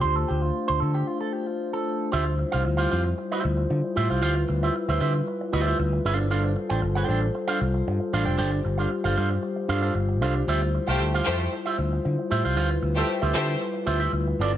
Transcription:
<<
  \new Staff \with { instrumentName = "Clean electric guitar" } { \time 4/4 \key d \dorian \tempo 4 = 115 c''16 a'16 g'16 f'8 c''16 a'16 g'16 f'16 a'16 g'16 f'8 a'8. | <f' g' c'' e''>8 r16 <f' g' c'' f''>16 r16 <f' g' c'' f''>16 <f' g' c'' f''>16 r8 <f' g' c'' e''>8 r8. <f' g' c'' e''>16 <f' g' c'' f''>16 | <f' g' c'' f''>8 r16 <f' g' c'' e''>16 r16 <f' g' c'' e''>16 <f' g' c'' e''>16 r8. <f' g' c'' e''>16 <f' g' c'' e''>16 r8 <d' a' c'' f''>8 | <d' a' c'' f''>8 r16 <d' a' c'' g''>16 r16 <d' a' c'' g''>16 <d' a' c'' g''>16 r8 <d' a' c'' f''>8 r8. <d' a' c'' f''>16 <d' a' c'' g''>16 |
<d' a' c'' g''>8 r16 <d' a' c'' f''>16 r16 <d' a' c'' f''>16 <d' a' c'' f''>16 r8. <d' a' c'' f''>16 <d' a' c'' f''>16 r8 <d' a' c'' f''>8 | <f' g' c'' e''>8 r16 <f' g' c'' f''>16 r16 <f' g' c'' f''>16 <f' g' c'' f''>16 r8 <f' g' c'' e''>8 r8. <f' g' c'' e''>16 <f' g' c'' f''>16 | <f' g' c'' f''>8 r16 <f' g' c'' e''>16 r16 <f' g' c'' e''>16 <f' g' c'' e''>16 r8. <f' g' c'' e''>16 <f' g' c'' e''>16 r8 <c' f' a' d''>8 | }
  \new Staff \with { instrumentName = "Violin section" } { \time 4/4 \key d \dorian r1 | r1 | r1 | r1 |
r1 | r8. <a g' c''>16 r8 <a g' c''>8 r2 | r8. <a g' c''>16 r8 <a g' c''>8 r2 | }
  \new Staff \with { instrumentName = "Glass harmonica" } { \time 4/4 \key d \dorian << { c''1 | c''1 | b'2.~ b'8 c''8~ | c''1~ |
c''1~ | c''1 | b'2.~ b'8 c''8 | } \\ { <d' f'>1 | <e' f'>1~ | <e' f'>2.~ <e' f'>8 a'8~ | a'2.~ a'8 g'8~ |
g'1 | <e' f'>1~ | <e' f'>2.~ <e' f'>8 <f' g'>8 | } >> }
  \new Staff \with { instrumentName = "Glass harmonica" } { \time 4/4 \key d \dorian a1 | g1~ | g1~ | g1~ |
g1~ | g1~ | g2.~ g8 a8 | }
  \new Staff \with { instrumentName = "Picked electric bass" } { \clef bass \time 4/4 \key d \dorian d,8 d,8 r16 d,16 d8 r2 | d,8. c,16 d,8 f,8 r8 d,8 d16 r16 a,16 c,16 | d,8 d,8 r16 d,16 d8 r8 d,8 d,8 g,,8~ | g,,8. a,,16 g,,8 a,,8 r8 c,8 g,16 r16 a,,16 f,,16 |
g,,8 g,,8 r16 g,,16 g,8 r8 g,8 g,,8 c,8 | d,8. c,16 d,8 f,8 r8 d,8 d16 r16 a,16 c,16 | d,8 d,8 r16 d,16 d8 r8 d,8 d,8 g,,8 | }
>>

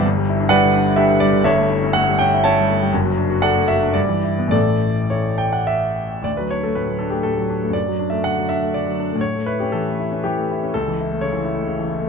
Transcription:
<<
  \new Staff \with { instrumentName = "Grand piano" } { \time 3/4 \key d \major \tempo 4 = 122 << { r4 fis''4 e''8 d''8 | e''4 fis''8 g''8 a''4 | r4 fis''8 e''8 d''4 | d''4 cis''8 g''16 fis''16 e''4 |
d''16 b'16 cis''16 a'16 b'8 a'16 g'16 a'4 | d''8. e''16 fis''8 e''8 d''4 | cis''8 b'16 g'16 a'4 g'4 | a'4 cis''8 r4. | } \\ { r4 <b' d''>4 <g' b'>8 r8 | <a' cis''>4 r4 <cis'' e''>4 | r4 <a' d''>8 r4. | a'4 <e' a'>4. r8 |
r2. | r2. | r2. | r2. | } >> }
  \new Staff \with { instrumentName = "Grand piano" } { \time 3/4 \key d \major <g,, g,>16 g16 e'16 d'16 g16 d16 d'16 e'16 d'16 d16 g16 d16 | <g,, g,>16 a16 e'16 cis'16 a16 g16 cis'16 e'16 cis'16 g16 a16 g16 | <fis,, fis,>16 fis16 d'16 fis'16 d'16 a16 fis'16 d'16 g,16 e16 e'16 b16 | <a,, a, e a e'>2. |
d,16 fis16 d'16 a16 a,16 fis16 d'16 a16 a,16 fis16 d'16 a16 | fis,16 fis16 d'16 a16 d16 fis16 d'16 a16 d16 fis16 d'16 a16 | a,16 a16 e'16 cis'16 e16 a16 e'16 cis'16 e16 a16 e'16 cis'16 | cis,16 e16 e'16 a16 cis16 e16 e'16 a16 cis16 e16 e'16 a16 | }
>>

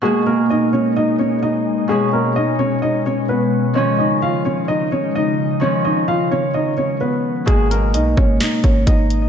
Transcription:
<<
  \new Staff \with { instrumentName = "Grand piano" } { \time 4/4 \key gis \dorian \tempo 4 = 129 <gis gis'>8 <ais ais'>8 <dis' dis''>8 <cis' cis''>8 <dis' dis''>8 <cis' cis''>8 <dis' dis''>4 | <gis gis'>8 <ais ais'>8 <dis' dis''>8 <cis' cis''>8 <dis' dis''>8 <cis' cis''>8 <b b'>4 | <cis' cis''>8 <dis' dis''>8 <eis' eis''>8 <cis' cis''>8 <dis' dis''>8 <cis' cis''>8 <dis' dis''>4 | <cis' cis''>8 <dis' dis''>8 <eis' eis''>8 <cis' cis''>8 <dis' dis''>8 <cis' cis''>8 <b b'>4 |
<gis gis'>8 <ais ais'>8 <dis' dis''>8 <cis' cis''>8 <dis' dis''>8 <cis' cis''>8 <dis' dis''>4 | }
  \new Staff \with { instrumentName = "Ambient pad" } { \time 4/4 \key gis \dorian << { dis'1 | cis'1 | dis'1 | cis'1 |
r1 | } \\ { <b, gis>1~ | <b, gis>1 | <cis eis>1~ | <cis eis>1 |
r1 | } >> }
  \new Staff \with { instrumentName = "Harp" } { \clef bass \time 4/4 \key gis \dorian <b, gis ais>1 | <b, gis cis'>1 | <dis eis cis'>1 | <dis eis cis'>1 |
<b, gis ais>1 | }
  \new Staff \with { instrumentName = "808-style bass" } { \clef bass \time 4/4 \key gis \dorian r1 | r1 | r1 | r1 |
gis,,4 b,,8 gis,,8 r8 gis,,8 gis,,4 | }
  \new DrumStaff \with { instrumentName = "Drums" } \drummode { \time 4/4 r4 r4 r4 r4 | r4 r4 r4 r4 | r4 r4 r4 r4 | r4 r4 r4 r4 |
<hh bd>8 hh8 hh8 bd8 <hh sn>8 <hh bd>8 <hh bd>8 hh8 | }
>>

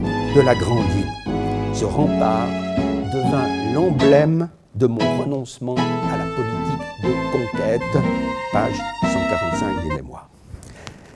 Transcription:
<<
  \new Staff \with { instrumentName = "Violin section" } { \time 4/4 \key e \mixolydian \tempo 4 = 120 a''8 b''4 gis''4 fis''4 r8 | e''2 fis''8 gis''4 r8 | <cis'' e'' a''>8 r4. <e'' gis'' b''>8 r4 <e'' gis'' b''>8 | \key a \minor a''1 |
bes''1 | }
  \new Staff \with { instrumentName = "Bandoneon" } { \time 4/4 \key e \mixolydian r1 | r1 | r2. r8 a'8~ | \key a \minor a'4. d''8 c''4 b'8 c''8~ |
c''4. f''8 e''4 bes'8 d''16 c''16 | }
  \new Staff \with { instrumentName = "String section" } { \time 4/4 \key e \mixolydian <gis, b e' gis'>4. <gis, b e' gis'>8 r8 <gis, b e' gis'>4. | <a fis' gis'>4. <a fis' gis'>8 r8 <a fis' gis'>4. | <cis' e' a'>8 r4. <b e' gis'>8 r4 <b e' gis'>8 | \key a \minor <c' e' a'>8 r8 <c' e' a'>8 r8 <c' e' a'>8 r8 <c' e' a'>8 r8 |
<c' e' bes'>8 r8 <c' e' bes'>8 r8 <c' e' bes'>8 r8 <c' e' bes'>8 r8 | }
  \new Staff \with { instrumentName = "Grand piano" } { \clef bass \time 4/4 \key e \mixolydian << { <gis,, gis, e gis b gis'>4. <gis,, gis, e gis b gis'>8 r8 <gis,, gis, e gis b gis'>4. | <fis, fis a cis' gis'>4. <cis, cis fis a cis' gis'>8 r8 <fis, fis a cis' gis'>4. | <cis e a>8 r4. <b, e gis>8 r4 <b, e gis>8 | \key a \minor <a,, a, e a c' a'>8 r8 <e,, e, e a c' a'>8 r8 <a,, a, e a c' a'>8 r8 <e,, e, e a c' a'>8 r8 |
<c, c e bes c' g'>8 r8 <g,, g, e bes c' g'>8 r8 <c, c e bes c' g'>8 r8 <g,, g, e bes c' g'>8 r8 | } \\ { r1 | r2. r8 r32 cis,32 d,32 dis,32 | r1 | r2. r8 r32 a,,32 bes,,32 b,,32 |
r2. r8 r32 d,32 dis,32 r32 | } >> }
>>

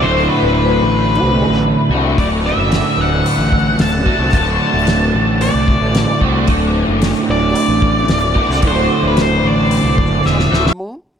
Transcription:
<<
  \new Staff \with { instrumentName = "Lead electric guitar" } { \time 4/4 \key d \mixolydian \tempo 4 = 112 c''8 b'8 b'2 r4 | d''8 e''4 fis''4. a''4 | a''2 d''4. r8 | r4. d''2~ d''8 |
c''8. b'16 c''8 d''4. e''8. fis''16 | }
  \new Staff \with { instrumentName = "Overdriven electric guitar" } { \clef bass \time 4/4 \key d \mixolydian <d, a, d a fis'>2.~ <d, a, d a fis'>8 <d, a, d a fis'>8 | <d, a, d a fis'>2.~ <d, a, d a fis'>8 <d, a, d a fis'>8 | <d, a, d a fis'>2.~ <d, a, d a fis'>8 <d, a, d a fis'>8 | <d, a, d a fis'>2.~ <d, a, d a fis'>8 <d, a, d a fis'>8 |
<d, a, d a fis'>2.~ <d, a, d a fis'>8 <d, a, d a fis'>8 | }
  \new Staff \with { instrumentName = "Fingered electric bass" } { \clef bass \time 4/4 \key d \mixolydian d,,8 r16 d,,8. a,,8. c,8 a,,8 r16 c,8 | d,,8. fis,,8 r16 d,,8 r16 a,,8. d,,8 r16 c,16 | d,,8 r16 d,,8. a,,8. c,8 a,,8 r16 c,8 | d,,8. fis,,8 r16 d,,8 r16 a,,8. d,,8 r16 c,16 |
d,,8 r16 d,,8. a,,8. c,16 fis,,8 e,,8 d,,8 | }
  \new DrumStaff \with { instrumentName = "Drums" } \drummode { \time 4/4 r4 r4 r4 r4 | <hho bd>4 <hho sn>4 hho8 bd8 <hho sn>8 bd8 | <hho bd>4 <hho sn>4 hho8 bd8 <hho sn>8 bd8 | <hho bd>4 <hho sn>4 hho8 bd8 <hho sn>8 bd8 |
<hho bd>4 <hho sn>4 hho8 bd8 sn16 sn16 sn16 sn16 | }
>>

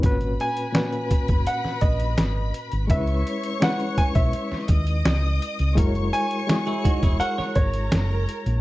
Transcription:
<<
  \new Staff \with { instrumentName = "String section" } { \time 4/4 \key gis \minor \tempo 4 = 84 <b' b''>1 | <cis'' cis'''>2~ <cis'' cis'''>8 <dis'' dis'''>4. | <cis'' cis'''>2~ <cis'' cis'''>8 <ais' ais''>4. | }
  \new Staff \with { instrumentName = "Grand piano" } { \time 4/4 \key gis \minor r8 gis''4. fis''8 dis''4 r8 | e''4 fis''8 gis''16 e''4 r4 r16 | r8 gis''4. fis''8 cis''4. | }
  \new Staff \with { instrumentName = "Clean electric guitar" } { \time 4/4 \key gis \minor r1 | r1 | r4 r16 <e' gis'>16 <dis' fis'>16 <e' gis'>16 <fis' ais'>16 <ais' cis''>4. r16 | }
  \new Staff \with { instrumentName = "Reed electric piano" } { \time 4/4 \key gis \minor <ais, cis' fis' b'>4 <ais, cis' fis' b'>4. r4. | <gis cis' dis' e' b'>4 <gis cis' e' b'>4. r4. | <gis e' fis' ais'>4 <gis e' fis' gis'>4. r4. | }
  \new Staff \with { instrumentName = "Fingered electric bass" } { \clef bass \time 4/4 \key gis \minor gis,,8 r4 r16 fis,,16 r8 ais,,8 gis,,8 r16 gis,,16 | cis,8 r4 r16 b,,16 r8 dis,8 cis,8 r16 cis,16 | fis,,8 r4 r16 e,,16 r8 gis,,8 fis,,8 r16 ais,,16 | }
  \new DrumStaff \with { instrumentName = "Drums" } \drummode { \time 4/4 <hh bd>16 hh16 hh16 hh16 <hh sn>16 hh16 <hh bd>16 <hh bd>16 hh16 sn16 <hh bd>16 hh16 <hh sn>8 hh16 hh16 | <hh bd>16 hh16 hh16 hh16 <hh sn>16 hh16 <hh bd>16 <hh bd>16 hh16 sn16 <hh bd>16 hh16 <hh sn>8 hh16 hh16 | <hh bd>16 hh16 hh16 hh16 <hh sn>16 hh16 <hh bd>16 <hh bd>16 hh16 sn16 <hh bd>16 hh16 <hh sn>8 hh16 hh16 | }
>>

